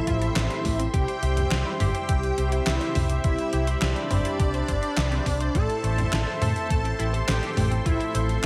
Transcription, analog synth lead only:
Already playing: E4
0.93 G4
1.80 G4
2.66 E4
3.24 E4
3.82 D4
5.55 A4
6.42 A4
7.28 G4
7.86 E4

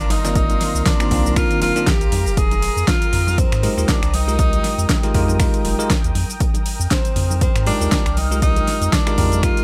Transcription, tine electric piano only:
0.24 D#3 A#3 C4 F4 D5
1.00 D#3 A#3 C4 D4 F4
1.11 D#3 A#3 C4 D4 F4
1.36 D#3 A#3 C4 D4 F4
1.76 D#3 A#3 C4 D4 F4
3.63 G#3 D#4 F4 G4 A#4
3.77 G#3 D#4 F4 G4 A#4
4.27 G#3 D#4 F4 G4 A#4
5.03 G#3 D#4 F4 G4 A#4
5.14 G#3 D#4 F4 G4 A#4
5.40 G#3 D#4 F4 G4 A#4
5.79 G#3 D#4 F4 G4 A#4
7.66 G#3 D#4 F4 G4 A#4
7.81 G#3 D#4 F4 G4 A#4
8.31 G#3 D#4 F4 G4 A#4
9.07 G#3 D#4 F4 G4 A#4
9.18 G#3 D#4 F4 G4 A#4
9.43 G#3 D#4 F4 G4 A#4

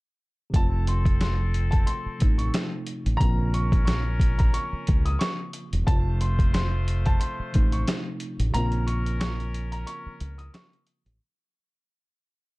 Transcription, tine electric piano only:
0.50 C3 F3 A3
0.56 C4 F4
2.18 C3 F3 A3 C4 D#4
3.17 C#3 F3 A#3
3.23 C4 F4
5.83 C3 F3 A3
5.89 C4 F4
7.52 C3 F3 A3 C4 D#4
8.51 C#3 F3 A#3
8.56 C4 F4

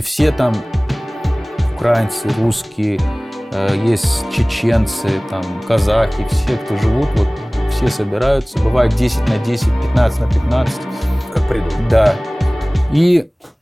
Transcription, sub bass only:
5.78 E1
6.32 G1
7.02 G1
7.53 A1
8.22 E1
8.57 A1
9.11 B1
9.62 C2
10.31 D2
11.02 C2
11.37 E1
11.90 G1
12.61 G1

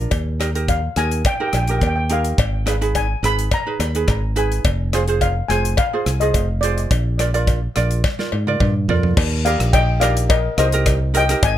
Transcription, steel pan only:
0.69 F5
0.97 G#5
1.27 G5
1.34 G5
1.41 G5
1.48 G5
1.57 G5
1.63 G5
1.73 G5
1.79 G5
1.87 G5
1.96 G5
2.13 F5
2.96 G#5
3.25 B5
3.54 A#5
4.39 G#5
5.21 F5
5.48 G#5
5.79 F5
6.20 D#5
6.61 D5
9.45 D5 F5
9.73 D#5 G5
10.00 D5 F5
10.29 A#4 D#5
10.58 C5 D#5
11.17 D#5 G5
11.44 D#5 G#5

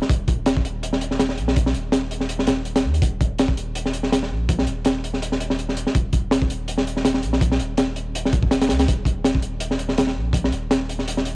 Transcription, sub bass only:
0.09 D#1
1.38 A#1
1.74 D#1
2.48 D#1
2.84 D#2
3.02 D#1
4.30 A#1
4.67 D#1
5.95 D#1
7.23 A#1
7.60 D#1
8.69 C#2
8.88 D#1
10.16 A#1
10.52 D#1

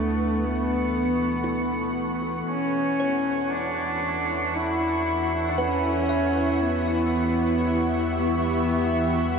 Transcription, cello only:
Already playing: A3
0.44 B3
2.49 C#4
3.51 D4
4.55 E4
5.49 D4
5.58 C#4
6.61 B3
8.19 B3

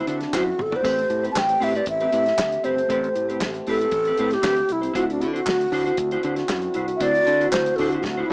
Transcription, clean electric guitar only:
0.07 E4 F#4 C5
0.21 muted clean electric guitar stroke
0.33 E4 F#4 C5
0.46 muted clean electric guitar stroke
0.59 muted clean electric guitar stroke
0.71 E4 F#4 D5
0.84 C4 G4 B4
0.98 muted clean electric guitar stroke
1.09 muted clean electric guitar stroke
1.23 C4 G4 B4
1.48 muted clean electric guitar stroke
1.60 C4 G4 B4
1.75 C4 G4 B4
2.01 C4 G4 B4
2.12 C4 G4 B4
2.38 muted clean electric guitar stroke
2.52 muted clean electric guitar stroke
2.64 C4 G4 B4
2.77 muted clean electric guitar stroke
2.89 C4 G4 B4
3.01 muted clean electric guitar stroke
3.15 muted clean electric guitar stroke
3.29 C4 G4 B4
3.55 muted clean electric guitar stroke
3.67 C4 G4 B4
3.81 C4 G4 B4
3.95 muted clean electric guitar stroke
4.07 C4 G4 B4
4.19 C4 G4 B4
4.32 muted clean electric guitar stroke
4.42 C4 G4 B4
4.68 muted clean electric guitar stroke
4.81 C4 G4 C5
4.93 E4 F#4 C5
5.07 muted clean electric guitar stroke
5.19 muted clean electric guitar stroke
5.33 E4 F#4 C5
5.44 muted clean electric guitar stroke
5.60 muted clean electric guitar stroke
5.72 E4 F#4 C5
5.85 E4 F#4 C5
5.99 muted clean electric guitar stroke
6.12 E4 F#4 C5
6.24 E4 F#4 C5
6.37 muted clean electric guitar stroke
6.50 muted clean electric guitar stroke
6.63 muted clean electric guitar stroke
6.75 E4 F#4 C5
6.88 muted clean electric guitar stroke
7.00 E4 F#4 C5
7.15 muted clean electric guitar stroke
7.27 muted clean electric guitar stroke
7.40 E4 F#4 C5
7.68 muted clean electric guitar stroke
7.80 E4 F#4 C5
7.93 E4 F#4 C5
8.05 muted clean electric guitar stroke
8.17 E4 F#4 C5

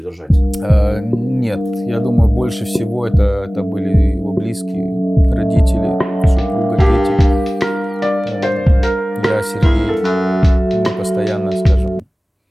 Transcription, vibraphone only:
0.29 G3 D4 A#4
0.33 F5
1.50 G3 D4 A#4
1.54 F5
1.75 G3 D4 A#4
1.86 E5
3.52 F#3 C#4 A4
3.57 E5
4.74 F#3 C#4 A4
4.78 E5
4.99 F#3 C#4 A4
5.04 D#5
5.10 E5
5.57 C#5 A5
5.83 A4 F#5
6.22 E5
6.35 G3 D4 A#4
6.40 F5
6.76 G3 D4 A#4
7.16 G3 D4 A#4
7.21 F5
10.01 F#3 F#4 A4
10.05 E5
10.41 F#3 F#4 A4
10.46 E5

